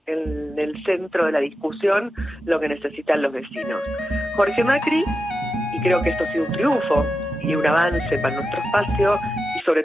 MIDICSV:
0, 0, Header, 1, 3, 480
1, 0, Start_track
1, 0, Tempo, 478851
1, 261, Time_signature, 4, 2, 24, 8
1, 9629, End_track
2, 0, Start_track
2, 0, Title_t, "Recorder"
2, 0, Program_c, 0, 74
2, 3567, Note_on_c, 0, 75, 49
2, 3636, Note_on_c, 0, 73, 68
2, 3651, Note_off_c, 0, 75, 0
2, 3995, Note_on_c, 0, 75, 66
2, 4010, Note_off_c, 0, 73, 0
2, 4100, Note_off_c, 0, 75, 0
2, 4106, Note_on_c, 0, 75, 76
2, 4474, Note_on_c, 0, 78, 73
2, 4489, Note_off_c, 0, 75, 0
2, 4590, Note_on_c, 0, 80, 83
2, 4605, Note_off_c, 0, 78, 0
2, 4838, Note_on_c, 0, 82, 78
2, 4853, Note_off_c, 0, 80, 0
2, 5070, Note_off_c, 0, 82, 0
2, 5076, Note_on_c, 0, 80, 80
2, 5316, Note_on_c, 0, 78, 72
2, 5331, Note_off_c, 0, 80, 0
2, 5548, Note_on_c, 0, 80, 87
2, 5563, Note_off_c, 0, 78, 0
2, 5914, Note_on_c, 0, 78, 66
2, 5929, Note_off_c, 0, 80, 0
2, 6031, Note_off_c, 0, 78, 0
2, 6047, Note_on_c, 0, 75, 83
2, 6397, Note_on_c, 0, 73, 69
2, 6412, Note_off_c, 0, 75, 0
2, 6506, Note_off_c, 0, 73, 0
2, 6512, Note_on_c, 0, 73, 75
2, 7429, Note_off_c, 0, 73, 0
2, 7472, Note_on_c, 0, 73, 77
2, 7777, Note_off_c, 0, 73, 0
2, 7808, Note_on_c, 0, 78, 55
2, 7834, Note_on_c, 0, 75, 67
2, 7849, Note_off_c, 0, 78, 0
2, 7935, Note_off_c, 0, 75, 0
2, 7941, Note_on_c, 0, 75, 70
2, 8016, Note_on_c, 0, 78, 65
2, 8031, Note_off_c, 0, 75, 0
2, 8086, Note_on_c, 0, 75, 77
2, 8101, Note_off_c, 0, 78, 0
2, 8306, Note_on_c, 0, 78, 73
2, 8321, Note_off_c, 0, 75, 0
2, 8413, Note_on_c, 0, 80, 76
2, 8428, Note_off_c, 0, 78, 0
2, 8668, Note_on_c, 0, 82, 71
2, 8683, Note_off_c, 0, 80, 0
2, 8906, Note_off_c, 0, 82, 0
2, 8914, Note_on_c, 0, 80, 75
2, 9133, Note_off_c, 0, 80, 0
2, 9147, Note_on_c, 0, 80, 72
2, 9397, Note_on_c, 0, 78, 81
2, 9412, Note_off_c, 0, 80, 0
2, 9629, Note_off_c, 0, 78, 0
2, 9629, End_track
3, 0, Start_track
3, 0, Title_t, "Taiko and cinematic ensemble drums"
3, 254, Note_on_c, 9, 48, 49
3, 259, Note_on_c, 9, 41, 72
3, 354, Note_off_c, 9, 48, 0
3, 359, Note_off_c, 9, 41, 0
3, 497, Note_on_c, 9, 48, 38
3, 597, Note_off_c, 9, 48, 0
3, 622, Note_on_c, 9, 48, 36
3, 723, Note_off_c, 9, 48, 0
3, 742, Note_on_c, 9, 48, 49
3, 843, Note_off_c, 9, 48, 0
3, 982, Note_on_c, 9, 48, 40
3, 1082, Note_off_c, 9, 48, 0
3, 1222, Note_on_c, 9, 48, 55
3, 1322, Note_off_c, 9, 48, 0
3, 1461, Note_on_c, 9, 48, 37
3, 1561, Note_off_c, 9, 48, 0
3, 1581, Note_on_c, 9, 48, 37
3, 1682, Note_off_c, 9, 48, 0
3, 1702, Note_on_c, 9, 48, 51
3, 1802, Note_off_c, 9, 48, 0
3, 1943, Note_on_c, 9, 48, 39
3, 2043, Note_off_c, 9, 48, 0
3, 2068, Note_on_c, 9, 48, 36
3, 2169, Note_off_c, 9, 48, 0
3, 2181, Note_on_c, 9, 41, 76
3, 2181, Note_on_c, 9, 48, 50
3, 2281, Note_off_c, 9, 41, 0
3, 2281, Note_off_c, 9, 48, 0
3, 2422, Note_on_c, 9, 48, 38
3, 2522, Note_off_c, 9, 48, 0
3, 2544, Note_on_c, 9, 48, 35
3, 2644, Note_off_c, 9, 48, 0
3, 2668, Note_on_c, 9, 48, 48
3, 2769, Note_off_c, 9, 48, 0
3, 2908, Note_on_c, 9, 48, 41
3, 3008, Note_off_c, 9, 48, 0
3, 3152, Note_on_c, 9, 48, 55
3, 3253, Note_off_c, 9, 48, 0
3, 3398, Note_on_c, 9, 48, 42
3, 3498, Note_off_c, 9, 48, 0
3, 3519, Note_on_c, 9, 48, 44
3, 3620, Note_off_c, 9, 48, 0
3, 3644, Note_on_c, 9, 48, 52
3, 3744, Note_off_c, 9, 48, 0
3, 3870, Note_on_c, 9, 41, 52
3, 3882, Note_on_c, 9, 48, 49
3, 3971, Note_off_c, 9, 41, 0
3, 3982, Note_off_c, 9, 48, 0
3, 4004, Note_on_c, 9, 48, 48
3, 4104, Note_off_c, 9, 48, 0
3, 4113, Note_on_c, 9, 41, 76
3, 4119, Note_on_c, 9, 48, 61
3, 4213, Note_off_c, 9, 41, 0
3, 4220, Note_off_c, 9, 48, 0
3, 4360, Note_on_c, 9, 48, 48
3, 4460, Note_off_c, 9, 48, 0
3, 4484, Note_on_c, 9, 48, 44
3, 4585, Note_off_c, 9, 48, 0
3, 4594, Note_on_c, 9, 45, 75
3, 4599, Note_on_c, 9, 48, 67
3, 4694, Note_off_c, 9, 45, 0
3, 4700, Note_off_c, 9, 48, 0
3, 4834, Note_on_c, 9, 37, 60
3, 4843, Note_on_c, 9, 48, 51
3, 4934, Note_off_c, 9, 37, 0
3, 4943, Note_off_c, 9, 48, 0
3, 4958, Note_on_c, 9, 48, 50
3, 5058, Note_off_c, 9, 48, 0
3, 5074, Note_on_c, 9, 41, 75
3, 5077, Note_on_c, 9, 45, 84
3, 5080, Note_on_c, 9, 48, 65
3, 5174, Note_off_c, 9, 41, 0
3, 5177, Note_off_c, 9, 45, 0
3, 5181, Note_off_c, 9, 48, 0
3, 5321, Note_on_c, 9, 48, 49
3, 5421, Note_off_c, 9, 48, 0
3, 5432, Note_on_c, 9, 48, 47
3, 5436, Note_on_c, 9, 45, 57
3, 5532, Note_off_c, 9, 48, 0
3, 5536, Note_off_c, 9, 45, 0
3, 5554, Note_on_c, 9, 45, 83
3, 5555, Note_on_c, 9, 48, 71
3, 5654, Note_off_c, 9, 45, 0
3, 5655, Note_off_c, 9, 48, 0
3, 5790, Note_on_c, 9, 45, 82
3, 5792, Note_on_c, 9, 48, 56
3, 5890, Note_off_c, 9, 45, 0
3, 5893, Note_off_c, 9, 48, 0
3, 5911, Note_on_c, 9, 48, 47
3, 6011, Note_off_c, 9, 48, 0
3, 6024, Note_on_c, 9, 48, 66
3, 6025, Note_on_c, 9, 41, 78
3, 6124, Note_off_c, 9, 48, 0
3, 6125, Note_off_c, 9, 41, 0
3, 6268, Note_on_c, 9, 48, 45
3, 6368, Note_off_c, 9, 48, 0
3, 6384, Note_on_c, 9, 48, 44
3, 6484, Note_off_c, 9, 48, 0
3, 6502, Note_on_c, 9, 48, 59
3, 6507, Note_on_c, 9, 47, 86
3, 6602, Note_off_c, 9, 48, 0
3, 6607, Note_off_c, 9, 47, 0
3, 6736, Note_on_c, 9, 37, 66
3, 6742, Note_on_c, 9, 48, 47
3, 6836, Note_off_c, 9, 37, 0
3, 6842, Note_off_c, 9, 48, 0
3, 6853, Note_on_c, 9, 48, 48
3, 6953, Note_off_c, 9, 48, 0
3, 6969, Note_on_c, 9, 48, 66
3, 6971, Note_on_c, 9, 47, 80
3, 6983, Note_on_c, 9, 41, 85
3, 7069, Note_off_c, 9, 48, 0
3, 7071, Note_off_c, 9, 47, 0
3, 7083, Note_off_c, 9, 41, 0
3, 7212, Note_on_c, 9, 48, 49
3, 7312, Note_off_c, 9, 48, 0
3, 7338, Note_on_c, 9, 47, 63
3, 7338, Note_on_c, 9, 48, 43
3, 7438, Note_off_c, 9, 47, 0
3, 7438, Note_off_c, 9, 48, 0
3, 7454, Note_on_c, 9, 48, 63
3, 7455, Note_on_c, 9, 47, 85
3, 7554, Note_off_c, 9, 48, 0
3, 7555, Note_off_c, 9, 47, 0
3, 7696, Note_on_c, 9, 47, 87
3, 7699, Note_on_c, 9, 48, 52
3, 7796, Note_off_c, 9, 47, 0
3, 7799, Note_off_c, 9, 48, 0
3, 7815, Note_on_c, 9, 48, 45
3, 7915, Note_off_c, 9, 48, 0
3, 7934, Note_on_c, 9, 41, 82
3, 7939, Note_on_c, 9, 48, 57
3, 7943, Note_on_c, 9, 45, 66
3, 8035, Note_off_c, 9, 41, 0
3, 8040, Note_off_c, 9, 48, 0
3, 8043, Note_off_c, 9, 45, 0
3, 8065, Note_on_c, 9, 45, 56
3, 8165, Note_off_c, 9, 45, 0
3, 8184, Note_on_c, 9, 48, 46
3, 8185, Note_on_c, 9, 45, 79
3, 8284, Note_off_c, 9, 48, 0
3, 8285, Note_off_c, 9, 45, 0
3, 8302, Note_on_c, 9, 48, 45
3, 8403, Note_off_c, 9, 48, 0
3, 8420, Note_on_c, 9, 48, 59
3, 8431, Note_on_c, 9, 45, 84
3, 8520, Note_off_c, 9, 48, 0
3, 8531, Note_off_c, 9, 45, 0
3, 8663, Note_on_c, 9, 45, 60
3, 8666, Note_on_c, 9, 48, 46
3, 8763, Note_off_c, 9, 45, 0
3, 8766, Note_off_c, 9, 48, 0
3, 8788, Note_on_c, 9, 45, 55
3, 8788, Note_on_c, 9, 48, 45
3, 8888, Note_off_c, 9, 45, 0
3, 8888, Note_off_c, 9, 48, 0
3, 8903, Note_on_c, 9, 41, 88
3, 8904, Note_on_c, 9, 48, 55
3, 8916, Note_on_c, 9, 45, 86
3, 9003, Note_off_c, 9, 41, 0
3, 9004, Note_off_c, 9, 48, 0
3, 9016, Note_off_c, 9, 45, 0
3, 9143, Note_on_c, 9, 48, 48
3, 9243, Note_off_c, 9, 48, 0
3, 9256, Note_on_c, 9, 48, 50
3, 9271, Note_on_c, 9, 45, 58
3, 9357, Note_off_c, 9, 48, 0
3, 9372, Note_off_c, 9, 45, 0
3, 9384, Note_on_c, 9, 48, 60
3, 9484, Note_off_c, 9, 48, 0
3, 9629, End_track
0, 0, End_of_file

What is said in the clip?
en el centro de la discusión lo que necesitan los vecinos. Jorge Macri, y creo que esto ha sido un triunfo y un avance para nuestro espacio y sobre